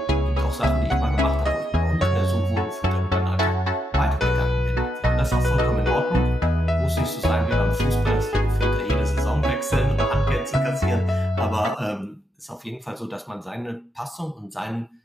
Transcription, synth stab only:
0.09 B3 C#4 E4 G#4
0.36 B3 C#4 E4 G#4
0.64 B3 C#4 E4 G#4
0.91 B3 C#4 E4 G#4
1.18 B3 C#4 E4 G#4
1.46 B3 C#4 E4 G#4
1.74 B3 C#4 E4 G#4
2.02 C#4 E4 F#4 A4
2.56 C#4 E4 F#4 A4
2.84 C#4 E4 F#4 A4
3.12 C#4 E4 F#4 A4
3.39 C#4 E4 F#4 A4
3.66 C#4 E4 F#4 A4
3.94 C#4 E4 F#4 A4
4.21 B3 D#4 F#4 A4
4.77 B3 D#4 F#4 A4
5.04 B3 D#4 F#4 A4
5.32 B3 D#4 F#4 B4
5.59 B3 D#4 F#4 A4
5.87 B3 D#4 F#4 G#4
6.14 B3 D#4 F#4 A4
6.42 B3 D#4 E4 G#4
6.97 B3 D#4 E4 G#4
7.24 B3 D#4 E4 G#4
7.52 B3 D#4 E4 G#4
7.79 B3 D#4 F#4 G#4
8.07 B3 D#4 F#4 G#4
8.35 B3 D#4 F#4 G#4
8.62 B3 D#4 F#4 G#4
8.89 B3 C#4 E4 G#4
9.17 B3 C#4 E4 G#4
9.44 B3 C#4 E4 G#4
9.72 B3 C#4 E4 G#4
9.99 B3 C#4 E4 G#4
10.27 B3 C#4 E4 G#4
10.54 B3 C#4 E4 B4
10.82 C#4 E4 F#4 A4
11.37 C#4 E4 F#4 A4
11.65 C#4 E4 F#4 A4

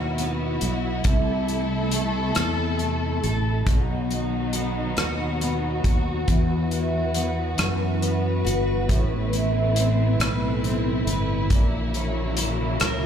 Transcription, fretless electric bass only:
Already playing: D#2
0.62 B1
1.04 C2
2.36 E2
3.24 A1
3.67 B1
4.97 D#2
5.85 D#2
6.29 E2
7.59 F#2
8.45 G1
8.89 A1
10.19 B1
11.07 G1
11.50 A#1
12.81 C#2

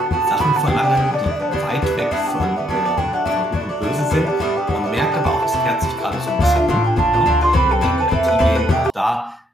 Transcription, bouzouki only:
0.00 D3 B3 F#4
0.11 A2 D3 B3 F#4
0.27 D3 B3 F#4
0.39 A2 D3 B3 F#4
0.55 D3 B3 F#4
0.67 G2 D3 B3 D4
0.83 D3 B3 D4
0.95 G2 D3 B3 D4
1.11 D3 B3 D4
1.23 G2 D3 B3 D4
1.39 D3 B3 D4
1.51 G2 D3 B3 D4
1.69 D3 B3 D4
1.82 G2 E3 B3 D4
1.97 E3 B3 D4
2.11 G2 E3 B3 D4
2.27 E3 B3 D4
2.40 G2 E3 B3 D4
2.56 E3 B3 D4
2.69 G2 E3 B3 D4
2.85 E3 B3 D4
2.97 A2 F#3 A3 D4
3.13 F#3 A3 D4
3.25 A2 F#3 A3 D4
3.41 F#3 A3 D4
3.52 A2 F#3 A3 D4
3.69 F#3 A3 D4
3.82 A2 F#3 A3 D4
3.98 F#3 A3 D4
4.10 A2 G3 B3 D4
4.26 G3 B3 D4
4.40 A2 G3 B3 D4
4.56 G3 B3 D4
4.67 A2 G3 B3 D4
4.84 G3 B3 D4
4.96 A2 G3 B3 D4
5.12 G3 B3 D4
5.24 C3 E3 A3 E4
5.40 E3 A3 E4
5.52 C3 E3 A3 E4
5.70 E3 A3 E4
5.82 C3 E3 A3 E4
5.99 E3 A3 E4
6.12 C3 E3 A3 E4
6.27 E3 A3 E4
6.40 A2 D3 D4 F4
6.56 D3 D4 F4
6.68 A2 D3 D4 F4
6.84 D3 D4 F4
6.96 A2 D3 D4 F4
7.14 D3 D4 F4
7.25 A2 D3 D4 F4
7.41 D3 D4 F4
7.53 E3 C4 A4 B4
7.69 C4 A4 B4
7.81 E3 C4 A4 B4
7.98 C4 A4 B4
8.09 E3 C4 A4 B4
8.26 C4 A4 B4
8.39 E3 C4 A4 B4
8.55 C4 A4 B4
8.69 B2 D3 E4 G4
8.85 E4 G4

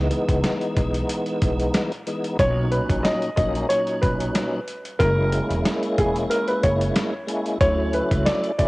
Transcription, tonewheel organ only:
0.09 E3 G#3 B3 D#4
2.07 E3 G#3 B3 D#4
2.39 A#2 F#3 C#4 D#4
3.36 F#3 A#3 C#4 D#4
3.69 A#2 F#3 C#4 D#4
4.99 G#3 A#3 C#4 E4
5.31 G#3 A#3 C#4 E4
7.27 G#3 A#3 C#4 E4
7.61 F#3 A3 C#4 E4
8.59 F#3 A3 C#4 E4

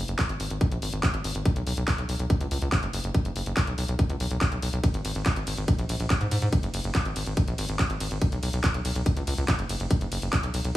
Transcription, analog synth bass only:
0.08 F#1
0.29 G#1
0.40 G#1
0.50 G#1
0.72 A#1
0.82 G#1
0.93 G#1
1.14 G#1
1.24 G#1
1.35 G#1
1.56 B1
1.67 B1
1.77 B1
1.98 B1
2.09 B1
2.19 B1
2.41 C#2
2.51 C#2
2.62 C#2
2.83 F#1
2.93 F#1
3.04 F#1
3.25 F#1
3.36 F#1
3.46 F#1
3.67 B1
3.78 B1
3.88 B1
4.10 C#2
4.20 B1
4.31 B1
4.52 B1
4.62 B1
4.73 B1
4.94 G#1
5.05 G#1
5.15 G#1
5.36 G#1
5.47 G#1
5.57 G#1
5.79 A#1
5.89 A#1
6.00 A#1
6.21 G#2
6.31 G#2
6.42 G#2
6.63 F#1
6.74 F#1
6.84 F#1
7.05 G#1
7.16 G#1
7.26 G#1
7.48 A#1
7.58 G#1
7.69 G#1
7.90 G#1
8.00 G#1
8.11 G#1
8.32 B1
8.43 B1
8.53 B1
8.74 B1
8.85 B1
8.95 B1
9.17 C#2
9.27 C#2
9.38 C#2
9.59 F#1
9.69 F#1
9.80 F#1
10.01 F#1
10.12 F#1
10.22 F#1
10.43 B1
10.54 B1
10.65 B1

